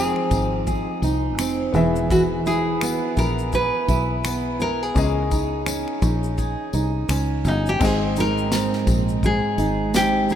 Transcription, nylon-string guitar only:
Already playing: G#4
2.11 F#4
2.47 G#4
3.19 A#4
3.55 B4
4.62 A#4
4.83 G#4
7.48 D#4
7.69 G4
7.85 G#4
8.20 A#4
9.26 G#4
9.96 G4
10.32 G#4

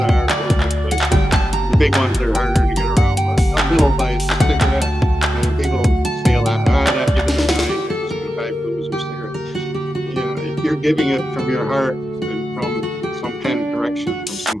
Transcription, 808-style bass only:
0.09 D2
0.50 D2
1.12 G1
1.32 G1
1.73 G2
2.14 G1
2.56 G1
2.97 G2
3.38 G1
3.79 G1
4.40 D2
4.61 D2
5.02 D2
5.43 D2
5.74 F#2
5.84 D2
6.25 A2
6.67 D2
7.08 D2

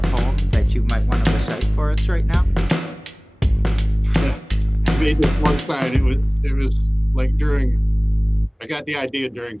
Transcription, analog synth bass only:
Already playing: F#1
0.53 G#1
1.62 G#1
2.34 F#1
3.42 G#1
4.51 G#1
5.23 F#1
5.96 G#1

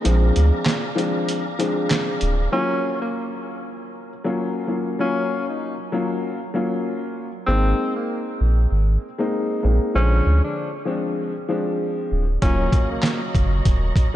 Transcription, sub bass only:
0.06 A#1
0.37 D2
2.22 D1
7.48 G#1
8.41 A#1
8.72 G#1
9.64 A#1
9.95 A#1
10.26 D2
12.12 D1
12.43 D#1
13.35 F#1
13.66 D#1

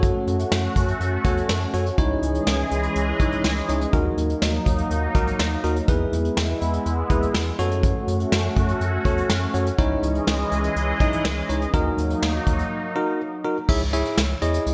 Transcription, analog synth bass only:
Already playing: F#2
0.27 F#2
0.52 F#2
0.76 F#2
1.01 F#2
1.25 E2
1.49 F#2
1.74 F#2
1.98 C#2
2.23 C#2
2.47 C#2
2.71 C#2
2.96 C#2
3.20 B1
3.44 C#2
3.69 C#2
3.93 D#2
4.18 D#2
4.42 D#2
4.66 D#2
4.91 D#2
5.15 C#2
5.40 D#2
5.64 D#2
5.88 E2
6.13 E2
6.37 E2
6.62 E2
6.86 E2
7.10 D#2
7.35 E2
7.59 F#2
8.08 F#2
8.32 F#2
8.56 F#2
8.81 F#2
9.05 E2
9.30 F#2
9.54 F#2
9.79 C#2
10.03 C#2
10.27 C#2
10.52 C#2
10.76 C#2
11.00 B1
11.25 C#2
11.49 C#2
11.74 D#2
11.98 D#2
12.22 D#2
12.47 D#2
13.69 C#2
14.18 C#2
14.42 E2
14.66 C#2

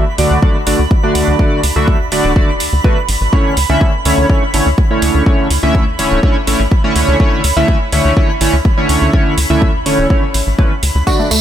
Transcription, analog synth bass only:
0.18 D2
0.31 D2
0.67 A1
0.79 D2
1.15 D2
1.28 D2
1.64 D2
1.76 D2
2.12 D1
2.24 D1
2.60 D2
2.73 D2
3.09 A1
3.21 A1
3.57 D2
3.70 D2
4.05 D2
4.18 D2
4.54 A1
4.66 D2
5.02 D2
5.15 D2
5.51 D2
5.63 D2
5.99 D1
6.12 D1
6.47 A1
6.60 A1
6.96 D2
7.08 D2
7.44 D2
7.57 D2
7.93 D2
8.05 D2
8.41 A1
8.53 D2
8.89 D2
9.02 D2
9.38 D2
9.50 D2
9.86 D1
9.98 D1
10.34 A1
10.47 A1
10.83 D2
10.95 D2
11.31 D2

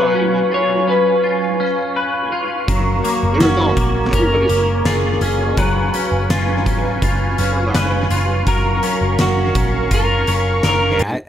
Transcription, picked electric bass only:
2.68 F#1
3.23 F#1
3.41 F#1
3.77 A#1
4.13 F#1
4.49 F#1
4.85 F#1
5.21 F#1
5.58 F#1
6.12 F#1
6.30 F#1
6.66 G#1
7.02 F#1
7.39 F#1
7.75 F#1
8.10 F#1
8.47 F#1
9.01 F#1
9.19 F#1
9.55 A#1
9.91 F#1
10.28 F#1
10.64 F#1

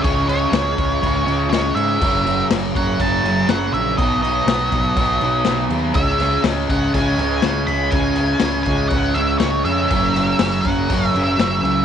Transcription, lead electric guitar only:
0.02 C#5
0.29 C#5
1.50 C#5
1.75 E5
2.77 F#5
3.01 A5
3.49 F#5
3.74 E5
3.98 D#5
4.22 D#5
5.95 E5
6.70 F#5
6.94 G#5
7.67 B5
7.91 G#5
8.63 G#5
8.89 F#5
9.14 E5
9.38 C#5
9.65 E5
10.62 F#5
11.08 E5
11.24 E5
11.48 E5

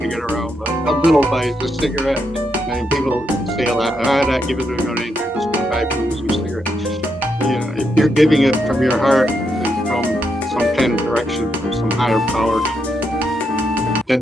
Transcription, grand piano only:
0.67 E3 F#3 B3 C4 C5 F#5 A5 C6
0.86 D5 A5 B5 D6
1.06 C5 F#5 A5 C6
1.23 B4 E5 F#5 B5
1.60 E3 F#3 B3 C4
2.16 F#3 A3 B3
2.35 D5
2.54 F#5
2.72 A5
2.92 B5
3.11 A5
3.29 G5
3.48 F5
3.66 F#3 A#3 B3 F#5
3.86 F5
4.05 F#5
4.23 B5
4.42 F3 B3 D4
5.18 A#4 F5 F#5 A#5
5.35 G#3 A#3 F4 G#4 G#5
5.55 F#4 A#4 C#5 F#5
5.73 A#4 F5 F#5 A#5
6.29 G#3 A#3 F4
6.66 G3 G#3 D#4
6.85 C5
7.04 D#5
7.22 G5
7.41 G#3 C4 D4 G#5
8.25 A3 C4 D4 F4
8.62 A3 C4 D4 F4
9.00 A3 C4 D4 G4
9.39 A3 C4 D4 F4
9.76 G#3 C4 D#4 G4
10.13 G#3 C4 D#4 G4
10.50 A#3 B3 D4 G#4
10.88 A#3 B3 D4 G#4
11.26 A#3 D4 F4 G4
11.63 A#3 D4 F4 G4
12.00 A#3 D4 F4 G4
12.38 A#3 D4 F4 G4
12.75 A#3 D4 D#4 G4
13.12 A#3 D4 D#4 G4
13.48 A3 D4 D#4 G4
13.85 A3 D4 D#4 G4

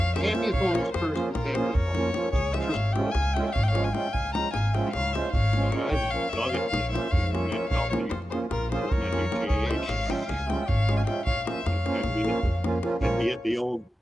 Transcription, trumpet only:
Already playing: C#5
0.15 C5
0.21 C#5
0.28 C5
0.53 C#5
0.73 A#4
0.94 F4
1.15 G#4
1.33 F4
1.55 G#4
1.74 A#4
2.32 G#4
2.53 C5
2.60 C5 C#5
2.71 C#5
2.92 E5
3.12 F5
3.33 E5
3.53 C#5
3.62 E5
3.68 C#5
3.83 F5
3.93 E5
4.11 F5
4.33 G5
4.51 F5
4.73 E5
4.92 C#5
5.14 C5
5.34 C#5
5.72 A#4
5.90 C#5
6.12 C#5
6.30 C#5
6.52 C#5
6.70 C#5
6.92 C5
7.11 C#5
7.28 C#5
7.70 C#5
7.90 A#4
8.09 F4
8.29 G#4
8.48 F4
8.70 G#4
8.89 A#4
9.46 G#4
9.66 C5
9.86 C#5
10.07 E5
10.26 F5
10.46 E5
10.66 C#5
10.97 F5
11.05 E5
11.25 C#5
11.42 C#5
11.46 C5
11.66 C#5
13.02 A#3

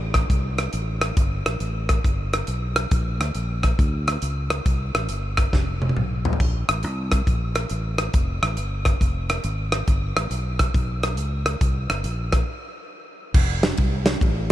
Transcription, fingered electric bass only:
Already playing: A1
0.30 C2
0.74 A1
1.17 G1
1.46 A#1
1.61 A1
2.04 G1
2.48 B1
2.91 A#1
3.21 D2
3.35 A#1
3.79 D2
4.22 C#2
4.66 C2
4.95 A1
5.10 G1
5.53 F1
5.97 B1
6.40 A#1
6.69 A1
6.84 C2
7.27 A#1
7.71 A1
8.14 F1
8.43 A1
8.57 G1
9.01 F1
9.44 G#1
9.88 G1
10.16 A1
10.31 B1
10.75 B1
11.18 C#2
11.61 C2
11.89 G1
12.04 A#1
13.34 F1
13.79 C2
14.21 A1

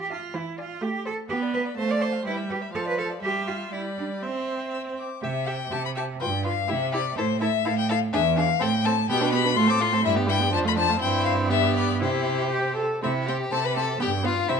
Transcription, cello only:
0.00 G4
0.12 F4
0.36 E4
0.59 F4
0.82 G4
1.06 A4
1.29 G4
1.54 B4
1.78 C5
1.91 D5
2.01 C5
2.26 E4
2.51 G4
2.75 A4
2.88 B4
2.99 A4
3.23 G4
3.48 F4
3.73 E4
3.98 D4
4.23 C4
5.23 C3
5.72 C3
6.22 G2
6.70 C3
7.19 A2
7.66 A2
8.14 E2
8.61 A2
9.10 B2
9.57 A2
10.05 G2
10.53 F2
11.01 G2
12.01 C3
13.03 C3
13.52 C3
14.01 G2
14.49 C3

